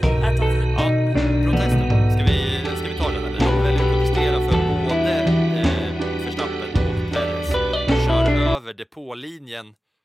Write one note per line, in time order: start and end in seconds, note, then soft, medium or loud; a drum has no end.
0.00 0.74 B1 medium
0.00 2.23 D#3 medium
0.00 2.23 B3 medium
0.00 0.30 D#4 soft
0.00 2.23 F#4 medium
0.00 0.31 F#4 soft
0.00 0.31 A4 soft
0.00 0.39 A#4 medium
0.00 0.31 D#5 medium
0.00 kick loud
0.00 closed hi-hat medium
0.39 0.68 D#4 soft
0.39 0.68 F#4 soft
0.39 0.68 A4 soft
0.39 0.77 A4 medium
0.39 0.69 B4 medium
0.77 1.12 B2 medium
0.77 1.05 D#4 medium
0.77 1.15 D#4 medium
0.77 1.06 F#4 soft
0.77 1.06 A4 soft
0.77 1.06 D5 medium
0.77 closed hi-hat medium
1.14 2.23 B1 medium
1.14 1.52 D4 medium
1.14 1.42 D#4 medium
1.14 1.43 F#4 soft
1.14 1.43 A4 soft
1.14 1.43 D5 medium
1.14 snare soft
1.52 2.25 B3 medium
1.52 1.80 D#4 medium
1.52 1.81 F#4 soft
1.52 1.81 A4 soft
1.52 1.81 D5 medium
1.52 high tom medium
1.72 mid tom medium
1.89 2.18 D#4 soft
1.89 2.18 F#4 soft
1.89 2.18 A4 soft
1.89 2.18 D5 medium
1.89 mid tom medium
2.26 3.02 E2 medium
2.26 6.73 G3 medium
2.26 6.73 B3 medium
2.26 2.55 D4 medium
2.26 6.73 D4 medium
2.26 2.55 F#4 medium
2.26 2.55 G4 medium
2.26 2.55 B4 medium
2.26 6.73 F#5 medium
2.26 kick loud
2.26 ride medium
2.64 2.92 D4 medium
2.64 2.93 F#4 soft
2.64 2.93 G4 medium
2.64 2.93 A4 medium
2.64 ride medium
3.01 3.36 B1 medium
3.01 3.30 D4 medium
3.01 3.30 F#4 medium
3.01 3.30 G4 medium
3.01 3.30 A4 medium
3.01 ride soft
3.38 4.47 B1 medium
3.38 3.67 D4 soft
3.38 3.67 F#4 soft
3.38 3.67 G4 soft
3.38 3.78 G4 medium
3.38 3.67 B4 medium
3.38 snare medium
3.38 ride medium
3.42 3.77 B4 medium
3.75 4.04 D4 soft
3.75 4.04 F#4 soft
3.75 4.05 G4 soft
3.75 4.05 A4 soft
3.75 ride medium
3.79 4.13 G4 medium
3.79 4.14 B4 medium
4.12 4.41 D4 soft
4.12 4.41 F#4 soft
4.12 4.42 G4 soft
4.12 4.42 B4 medium
4.12 ride medium
4.16 4.50 F#4 medium
4.16 4.52 A4 medium
4.50 5.22 E2 medium
4.50 4.79 D4 soft
4.50 4.79 F#4 soft
4.50 4.87 F#4 medium
4.50 4.79 G4 soft
4.50 4.89 A4 medium
4.50 4.79 B4 medium
4.50 kick medium
4.50 ride medium
4.86 5.16 D4 soft
4.86 5.16 F#4 soft
4.86 5.16 G4 soft
4.86 5.16 B4 medium
4.86 ride medium
4.91 6.36 E4 medium
5.24 5.60 E3 medium
5.24 5.53 D4 medium
5.24 5.54 F#4 soft
5.24 5.54 G4 soft
5.24 5.54 D5 medium
5.24 ride medium
5.62 6.72 E2 medium
5.62 5.91 D4 medium
5.62 5.91 F#4 soft
5.62 5.92 G4 soft
5.62 5.92 B4 medium
5.62 snare medium
5.62 ride medium
5.99 6.28 D4 medium
5.99 6.28 F#4 medium
5.99 6.29 G4 medium
5.99 6.29 B4 medium
5.99 ride medium
6.37 6.66 D4 medium
6.37 6.66 F#4 soft
6.37 6.67 G4 medium
6.37 6.67 A4 medium
6.37 ride medium
6.74 7.50 E2 medium
6.74 8.55 G3 medium
6.74 8.55 B3 medium
6.74 7.03 D4 medium
6.74 8.55 D4 medium
6.74 7.03 F#4 medium
6.74 8.55 F#4 medium
6.74 7.04 G4 medium
6.74 7.04 B4 medium
6.74 kick loud
6.74 ride medium
7.11 7.40 D4 soft
7.11 7.41 F#4 soft
7.11 7.41 G4 soft
7.11 7.42 A4 medium
7.11 ride medium
7.16 7.51 D5 medium
7.49 7.85 B1 medium
7.49 7.78 D4 medium
7.49 7.78 F#4 soft
7.49 7.79 G4 soft
7.49 7.79 D5 medium
7.49 ride medium
7.54 7.73 B4 medium
7.73 7.90 D5 medium
7.87 8.55 B1 medium
7.87 8.16 D4 soft
7.87 8.16 F#4 soft
7.87 8.16 G4 soft
7.87 8.16 B4 medium
7.87 snare loud
7.87 ride medium
7.91 8.08 A4 medium
8.10 8.27 E4 medium
8.24 8.53 D4 medium
8.24 8.53 F#4 soft
8.24 8.54 G4 soft
8.24 8.54 A4 medium
8.24 ride medium
8.28 8.45 D4 medium
8.46 8.55 E4 medium